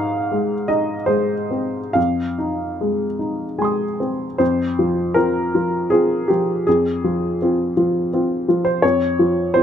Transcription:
upright piano
Already playing: G#2 D#4 F5
0.31 G#3
0.68 D#4 D#5
1.06 G#3 C5
1.51 C4
1.93 F2 F5
2.38 D#4
2.81 G#3
3.19 D#4
3.58 G#3 G#5 C6
3.64 D#6
4.00 C4
4.38 F2 C5
4.79 F3 F4
5.14 C4 F4 A#4
5.55 F3 F4
5.90 C4 F4 G#4
6.28 F3 F4 G4
6.67 F2 G#4
7.04 F3 F4
7.42 C4 F4
7.77 F3 F4
8.13 C4 F4
8.48 F3 F4
8.65 C5
8.82 F2 C#5
9.19 F3 F4
9.54 C4 F4 C5

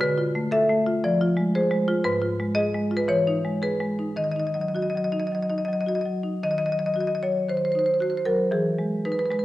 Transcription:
marimba
0.01 D3 B4
0.18 F4
0.35 A3
0.51 A4 E5
0.69 A3
0.87 F4
1.04 F3 D5
1.21 F4
1.37 G#3
1.55 G#4 C5
1.71 G#3
1.88 F4
2.04 G#2 B4
2.22 F4
2.40 G#3
2.55 G#4 D#5
2.75 G#3
2.91 F4
2.97 B4
3.08 E3 C#5
3.27 D#4
3.45 G#3
3.62 G#4 B4
3.80 G#3
3.99 D#4
4.16 D#3 D#5
4.24 D#5
4.32 D#5
4.36 D#4 D#5
4.47 D#5
4.54 F#3 D#5
4.61 D#5
4.68 D#5
4.75 F#4 D#5
4.82 D#5
4.90 D#5
4.95 F#3 D#5
5.04 D#5
5.12 D#4 D#5
5.20 D#5
5.27 D#5
5.32 F#3 D#5
5.43 D#5
5.50 D#4 D#5
5.58 D#5
5.65 F#3 D#5
5.73 D#5
5.81 D#5
5.86 F#4 D#5
5.95 D#5
6.01 D#5
6.05 F#3
6.24 D#4
6.43 D#3 D#5
6.51 D#5
6.58 D#5
6.66 F#3 D#5
6.72 D#5
6.79 D#5
6.86 D#5
6.94 F#4 D#5
7.00 D#5
7.07 D#5
7.15 D#5
7.23 F#3 C#5
7.49 D#3 C5
7.57 C5
7.65 C5
7.72 D#4 C5
7.79 C5
7.86 C5
7.94 C5
8.00 F#4 C5
8.10 C5
8.17 C5
8.25 F#3 A#4
8.51 E3 G#4
8.79 G#3
9.05 D#4 B4
9.12 B4
9.19 B4
9.26 B4
9.30 G#3 B4
9.39 B4

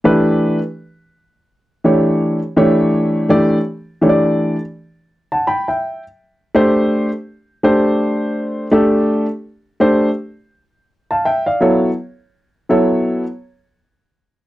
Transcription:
grand piano
0.04 E3 A3 D4 G4 B4
1.84 E3 A3 D4 G4 C#5
2.56 E3 A3 D4 G4 C#5
3.29 E3 A3 D4 G4 D5
4.01 E3 A3 D4 G4 C#5
4.09 D5
5.32 F#5 A5
5.47 G5 B5
5.68 E5 G5
6.55 A3 D4 G4 C5
7.63 A3 D4 G4 C5
8.72 A3 D4 G4 A4
9.80 A3 D4 G4 C5
11.11 F5 A5
11.25 E5 G5
11.46 D5 F5
11.61 F#3 B3 E4 A4 C#5
12.69 F#3 B3 E4 A4 C#5

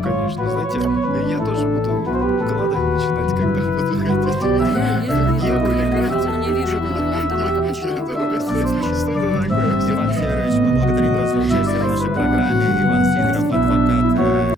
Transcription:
pipe organ
0.05 G#1 G#2 F4 C#5
0.38 A1 A2 F#4 B4
0.46 C#5
0.55 B4
0.63 C#5
0.70 B1 B2 B3 B4
0.79 C#5
0.87 B4
0.95 C#5
1.03 G#1 G#2 C#4 B4
1.22 D4
1.39 A1 A2 E4 A4
1.56 D4
1.89 E4
2.06 B1 B2 F#4 B4
2.13 C5
2.20 G4 B4
2.40 A1 A2 A4
2.58 G4
2.75 D#1 D#2 F#4 B4
3.09 E1 E2
3.26 F#1 F#2
3.42 G1 G2 E4
3.59 F#1 F#2
3.93 G1 G2
4.09 G1 G2 F#4 B4
4.25 C5
4.42 B1 B2 G4 D5
4.59 E5
4.75 A1 A2 C4 F#5
5.08 C2 C3 D4 E5
5.26 E4
5.41 B1 B2 F#4 D#5
5.59 E4
5.92 F#4
6.10 E1 E2 G4 E5
6.28 A4
6.45 G4
6.62 F#4
6.79 E4
6.96 D4
7.13 E4
7.30 F#4
7.48 G4
7.82 F#4
7.99 E4
8.15 D4 E5
8.48 B1 B2 D5
8.65 C5
8.82 E1 E2 B4
9.15 F#1 F#2 D5
9.33 G1 G2
9.50 A1 A2 C4 E5
9.66 G1 G2
10.00 A1 A2
10.17 B1 B2 B3 D#5
10.50 A1 A2
10.66 C2 C3
10.82 B1 B2 F#4
10.99 A1 A2
11.34 B1 B2
11.50 G1 G2 E4 E5
11.67 D5
11.83 C5
12.00 B4
12.16 B1 B2 D4 F#5
12.49 A1 A2 F#4
12.66 G1 G2
12.84 F#1 F#2 B3
13.17 A1 A2 C#4
13.35 D4
13.52 B1 B2 E4 E5
13.68 D4
14.02 E4
14.18 A#1 A#2 F#4 C#5
14.51 E4

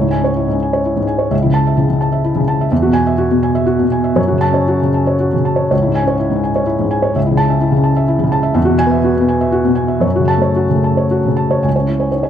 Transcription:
felt piano
Already playing: C#2
0.01 G#2 E4
0.11 G#5
0.21 C#4 C#5
0.36 E4
0.48 G#2
0.53 C#4
0.63 G#5
0.73 C#5
0.85 E4
0.96 G#2
1.01 G#2
1.07 G#5
1.19 C#5
1.31 C#2 E5
1.42 C#3 E4
1.54 A5
1.67 E5
1.77 C#3 E4
1.89 C#3
2.01 A5
2.12 E5
2.25 E4
2.36 C#3
2.40 C#3
2.48 A5
2.61 E5
2.72 E2 E5
2.82 F#4
2.87 B2
2.93 G#5
3.07 E5
3.18 F#4
3.31 B2
3.43 G#5
3.55 E5
3.66 F#4
3.79 B2
3.83 B2
3.92 G#5
4.04 E5
4.16 F#2 C#5
4.28 F#4
4.32 C#3
4.41 A5
4.50 C#4 C#5
4.68 F#4
4.82 C#3 C#4
4.94 A5
5.07 C#5
5.20 F#4
5.33 C#3
5.45 A5
5.56 C#5
5.71 C#2 C#5
5.82 E4
5.87 G#2
5.95 G#5
6.03 C#4
6.08 C#5
6.19 E4
6.30 G#2
6.36 C#4
6.44 G#5
6.56 C#5
6.66 E4
6.79 G#2
6.84 G#2
6.91 G#5
7.02 C#5
7.16 C#2 E5
7.27 E4
7.31 C#3
7.37 A5
7.47 C#4 E5
7.61 E4
7.72 C#3
7.76 C#4
7.84 A5
7.97 E5
8.08 E4
8.19 C#3
8.24 C#3
8.32 A5
8.43 E5
8.54 E2 E5
8.65 F#4
8.70 B2
8.79 G#5
8.87 B3
8.91 E5
9.04 F#4
9.17 B2
9.21 B3
9.28 G#5
9.41 E5
9.52 F#4
9.64 B2
9.75 G#5
9.88 E5
10.00 F#2 C#5
10.16 F#4
10.20 C#3
10.28 A5
10.38 A3
10.42 C#5
10.56 F#4
10.70 C#3
10.75 A3
10.84 A5
10.97 C#5
11.11 F#4
11.26 C#3
11.37 A5
11.51 C#5
11.63 C#2 G#5
11.76 C#5 G#5
11.80 C#4
11.87 E4
12.00 C#5 G#5
12.11 D#4 C#5
12.23 C#5 G#5

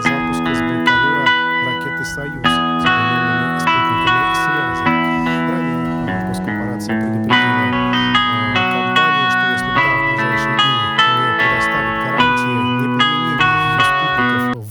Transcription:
clean electric guitar
Already playing: E3
0.05 E2 G#4
0.46 E3
0.87 B4
1.26 B4
2.44 E2 G#4
2.85 E3 F#4
3.67 E4
4.07 F#4
4.86 E2 E4
5.26 E3
6.08 F#2
6.48 G#2
6.89 A2
7.30 B2 F#3 B3 D#4 B4
7.73 C#4
7.93 D#4
8.15 G#4
8.55 F#3 F#4
8.96 F#4
9.76 C#3 E4
10.18 A3
10.59 G#4
10.98 E3 A4
11.39 A3 C#4
12.18 B2 B4
13.00 G#4
13.39 D#3 F#4
13.78 C#3 F#4
14.18 B2

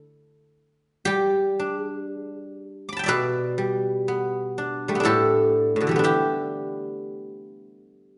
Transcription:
guzheng
Already playing: E4 A4
1.05 G3 G4
1.59 D4
1.76 G#4
1.95 G4
2.15 G#4
2.34 G4
2.89 B5 D6
2.97 G5 A5
3.04 D5 E5
3.08 B2 B4
3.58 G3
4.08 B3
4.58 D4
4.88 G3 A3
4.95 B3
5.00 D4 E4
5.05 A2 G4 A4
5.76 A2
5.80 B2 D3
5.87 E3 G3
5.91 A3
5.96 B3 D4
6.04 E4 G4

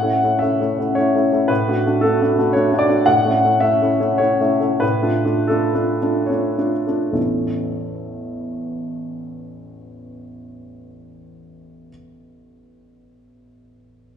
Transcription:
upright piano
Already playing: F#5
0.02 A3 C#4 E4
0.24 A3 C#4 E4
0.39 A3 C#4 E4 E5
0.60 A3 C#4 E4
0.79 A3 C#4 E4
0.95 A3 C#4 E4 C#5
1.15 A3 C#4 E4
1.32 A3 C#4 E4
1.48 A2 B4
1.68 A3 D4 F#4
1.86 A3 D4 F#4
2.01 A3 D4 F#4 A4
2.21 A3 D4 F#4
2.39 A3 D4 F#4
2.53 A3 D4 F#4 C#5
2.72 A3 D4 F#4
2.79 D5
2.88 A3 D4 F#4
3.06 A2 F#5
3.25 A3 C#4 E4
3.45 A3 C#4 E4
3.60 A3 C#4 E4 E5
3.82 A3 C#4 E4
4.00 A3 C#4 E4
4.18 A3 C#4 E4 C#5
4.41 A3 C#4 E4
4.61 A3 C#4 E4
4.80 A2 B4
5.02 A3 D4 F4
5.25 A3 D4 F4
5.47 A3 D4 F4 A4
5.74 A3 D4 F4
6.02 A3 D4 F4
6.26 A3 D4 F4 C#5
6.58 A3 D4 F4
6.87 A3 D4 F4
7.11 A1 E2 E3 A3 C#4 E4 A4

